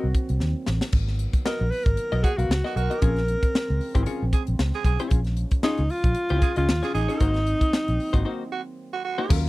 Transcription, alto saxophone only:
0.00 0.67 F#4 medium
1.46 1.73 A#4 loud
1.71 1.86 B4 loud
1.85 2.24 A#4 loud
2.23 2.39 G#4 medium
2.37 2.78 F#4 medium
2.77 4.33 A#4 loud
5.64 5.93 D#4 loud
5.91 6.57 F4 loud
6.58 6.92 F4 loud
6.94 8.74 D#4 loud

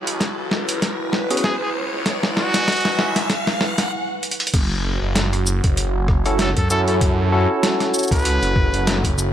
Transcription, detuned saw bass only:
0.00 0.35 C#2 medium
0.38 0.66 C#2 loud
0.69 0.97 C#2 medium
1.00 1.42 E1 loud
1.44 1.90 C#2 loud
1.93 2.52 C#2 medium
2.54 2.97 E1 loud
2.99 3.14 C#2 loud
3.16 3.28 G#1 loud
3.30 3.90 E1 loud
4.54 4.99 F#1 loud
5.02 5.61 F#1 medium
5.64 6.54 F#1 medium
6.57 7.47 F#2 loud
8.11 8.40 C#2 loud
8.42 8.71 F#1 loud
8.73 9.16 F#1 loud
9.18 9.33 F#1 loud

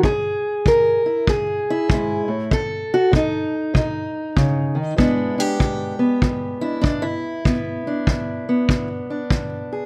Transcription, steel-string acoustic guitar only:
0.05 0.62 E2 medium
0.05 1.05 G#4 medium
0.67 1.24 E2 medium
0.67 1.29 A#4 medium
1.06 1.28 E4 soft
1.27 1.85 E2 medium
1.27 2.30 G#4 medium
1.70 1.91 E4 medium
1.89 2.29 G#2 medium
1.94 2.53 E4 medium
2.28 2.51 A2 medium
2.51 3.09 B2 medium
2.51 3.54 A4 medium
2.94 3.15 F#4 medium
3.12 3.70 B2 medium
3.16 3.75 D#4 medium
3.74 4.32 B2 medium
3.74 4.99 D#4 medium
4.36 4.76 C#3 medium
4.75 4.97 D#3 medium
4.97 5.55 E2 medium
4.97 7.90 G#3 soft
4.97 5.99 B3 soft
4.97 5.38 D4 soft
4.97 5.40 E4 soft
5.38 6.62 D4 soft
5.38 6.61 G4 medium
5.59 6.17 E2 medium
5.99 7.46 B3 soft
6.23 6.80 E2 medium
6.61 6.81 D4 soft
6.61 6.83 E4 medium
6.82 7.41 E2 medium
6.82 7.03 D4 medium
7.02 8.88 E4 medium
7.45 8.03 E2 medium
7.45 8.48 B3 soft
7.87 9.10 D4 soft
8.10 8.66 E2 medium
8.49 9.86 B3 soft
8.70 9.27 E2 medium
9.10 9.86 D4 soft
9.32 9.86 E2 medium
9.73 9.86 G#4 soft

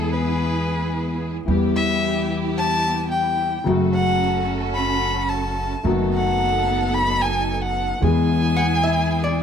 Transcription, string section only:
0.00 1.37 B3 medium
0.00 1.37 E4 medium
0.00 1.38 G#4 medium
1.48 3.55 B3 medium
1.48 3.55 E4 medium
1.48 3.55 G4 medium
3.66 5.73 C#4 medium
3.66 5.73 F#4 medium
3.66 5.73 A4 medium
5.84 7.91 B3 medium
5.84 7.91 D#4 medium
5.84 7.91 A4 medium
8.01 9.42 B3 medium
8.01 9.42 E4 medium
8.01 9.42 G#4 medium

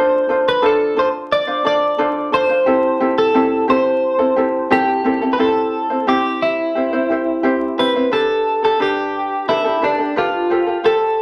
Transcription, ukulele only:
0.00 0.28 D4 medium
0.00 0.29 F4 medium
0.00 0.28 A4 medium
0.00 0.30 C5 medium
0.29 0.61 D4 medium
0.29 0.62 F4 medium
0.29 0.61 A4 medium
0.29 0.62 C5 medium
0.62 0.96 D4 medium
0.62 0.96 F4 medium
0.62 0.95 A4 medium
0.62 0.97 C5 medium
0.96 1.48 D4 medium
0.96 1.47 F4 medium
0.96 1.48 A4 medium
0.96 1.46 C5 medium
1.47 1.64 D4 soft
1.47 1.65 F4 medium
1.47 1.65 C5 medium
1.65 1.98 D4 medium
1.65 1.98 F4 medium
1.65 1.97 A4 medium
1.65 1.99 C5 medium
1.98 2.32 D4 medium
1.98 2.32 F4 medium
1.98 2.31 A4 medium
1.98 2.33 C5 medium
2.32 2.50 D4 medium
2.32 2.49 F4 medium
2.32 2.50 A4 medium
2.32 2.48 C5 medium
2.49 2.66 D4 soft
2.49 2.67 F4 soft
2.49 2.67 C5 medium
2.66 3.00 C4 medium
2.66 3.00 E4 medium
2.66 2.99 G4 medium
2.66 3.00 A4 medium
3.00 3.34 C4 medium
3.00 3.34 E4 medium
3.00 3.33 G4 medium
3.00 3.35 A4 medium
3.34 3.67 C4 medium
3.34 3.68 E4 medium
3.34 3.67 G4 medium
3.34 3.69 A4 medium
3.68 4.19 C4 medium
3.68 4.18 E4 medium
3.68 4.20 G4 medium
3.68 4.17 A4 medium
4.19 4.36 C4 soft
4.19 4.37 E4 soft
4.19 4.37 A4 medium
4.36 4.69 C4 medium
4.36 4.70 E4 medium
4.36 4.69 G4 medium
4.36 4.70 A4 medium
4.70 5.04 C4 medium
4.70 5.04 E4 medium
4.70 5.03 G4 medium
4.70 5.05 A4 medium
5.04 5.22 C4 medium
5.04 5.22 E4 medium
5.04 5.22 G4 medium
5.04 5.21 A4 medium
5.22 5.38 C4 soft
5.22 5.38 E4 soft
5.22 5.39 A4 medium
5.38 5.90 C4 medium
5.38 5.90 E4 medium
5.38 5.90 G4 medium
5.38 5.89 C5 medium
5.90 6.06 C4 soft
5.90 6.07 E4 soft
5.90 6.07 C5 soft
6.07 6.75 C4 medium
6.07 6.75 E4 medium
6.07 6.75 G4 medium
6.07 6.76 C5 medium
6.75 6.93 C4 medium
6.75 6.92 E4 medium
6.75 6.92 G4 medium
6.75 6.92 C5 medium
6.93 7.10 C4 soft
6.93 7.10 E4 soft
6.93 7.10 C5 medium
7.10 7.43 C4 medium
7.10 7.43 E4 medium
7.10 7.42 G4 medium
7.10 7.44 C5 medium
7.43 7.78 C4 medium
7.43 7.78 E4 medium
7.43 7.77 G4 medium
7.43 7.78 C5 medium
7.78 7.95 C4 medium
7.78 7.95 E4 medium
7.78 7.95 G4 medium
7.78 7.95 C5 medium
7.96 8.12 C4 soft
7.96 8.12 E4 soft
7.96 8.12 C5 soft
8.11 8.63 D4 medium
8.11 8.63 G4 medium
8.11 8.61 A4 medium
8.11 8.63 B4 medium
8.63 8.79 D4 soft
8.63 8.79 G4 soft
8.63 8.79 A4 soft
8.79 9.48 D4 medium
8.79 9.49 G4 medium
8.79 9.50 A4 medium
8.79 9.47 B4 medium
9.48 9.65 D4 medium
9.48 9.64 G4 medium
9.48 9.63 A4 medium
9.48 9.65 B4 medium
9.64 9.81 D4 soft
9.64 9.81 G4 soft
9.64 9.82 A4 medium
9.82 9.99 D4 medium
9.82 9.99 G4 medium
9.82 9.98 A4 medium
9.82 9.99 B4 medium
9.99 10.16 D4 soft
9.99 10.16 G4 soft
9.99 10.16 A4 soft
10.16 10.50 D4 medium
10.16 10.50 G4 medium
10.16 10.50 A4 medium
10.16 10.50 B4 medium
10.50 10.67 F4 medium
10.50 10.66 G4 medium
10.50 10.65 A4 medium
10.50 10.66 C5 medium
10.66 10.83 F4 soft
10.66 10.83 G4 soft
10.66 10.83 A4 soft
10.84 11.21 F4 medium
10.84 11.21 G4 medium
10.84 11.21 A4 medium
10.84 11.21 C5 medium

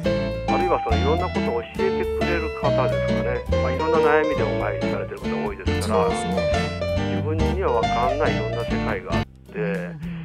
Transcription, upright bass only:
0.04 0.73 A1 medium
0.90 1.59 E2 medium
1.76 2.46 D2 medium
2.63 3.32 B1 medium
3.49 4.18 E2 medium
4.36 5.05 A1 medium
5.22 5.48 D2 medium
5.50 muted upright bass stroke soft
5.65 6.07 F2 medium
6.08 6.50 E2 medium
6.51 6.94 F2 medium
6.96 7.37 G2 medium
7.38 7.80 D2 medium
7.82 8.24 G1 medium
8.24 8.66 A#1 medium
8.68 8.93 A1 medium
8.95 muted upright bass stroke soft
9.10 9.23 G1 medium

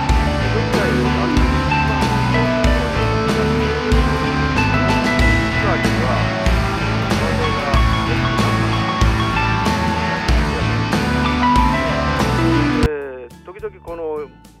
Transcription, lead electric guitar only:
0.00 0.26 A5 medium
0.27 0.42 D5 medium
0.42 0.73 B4 medium
0.76 1.37 F#4 loud
1.71 2.32 A5 loud
2.34 2.64 E5 medium
2.67 2.97 D5 medium
2.99 4.21 A4 loud
4.58 4.72 A5 loud
4.74 4.88 E5 medium
4.90 5.04 A5 medium
5.07 5.21 E5 medium
5.22 7.08 E5 loud
7.44 7.59 C#6 loud
7.77 7.91 C#6 loud
7.93 8.07 C#6 medium
8.25 8.39 C#6 medium
8.41 8.55 C#6 medium
8.73 8.87 C#6 medium
8.89 9.03 C#6 medium
9.20 9.34 C#6 medium
9.36 10.59 A5 loud
11.26 11.41 D6 loud
11.43 11.58 B5 medium
11.58 11.73 A5 medium
11.74 11.90 E5 medium
11.90 12.07 D5 loud
12.07 12.22 B4 medium
12.22 12.37 A4 loud
12.39 12.53 E4 loud
12.55 12.85 D4 medium

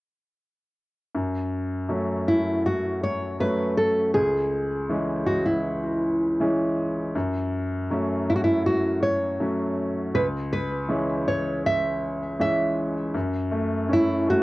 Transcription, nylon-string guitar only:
2.28 2.66 E4 medium
2.66 3.03 F#4 medium
3.04 3.38 C#5 medium
3.41 3.77 B4 medium
3.78 4.14 A4 medium
4.14 5.23 G#4 medium
5.27 5.44 F#4 medium
5.46 6.73 E4 medium
8.30 8.35 E4 medium
8.36 8.42 F#4 soft
8.44 8.66 E4 medium
8.66 9.02 F#4 medium
9.03 10.11 C#5 medium
10.15 10.25 B4 medium
10.53 11.27 B4 medium
11.28 11.66 C#5 medium
11.66 12.40 E5 medium
12.41 12.93 E5 medium
13.93 14.26 E4 medium
14.30 14.42 F#4 medium

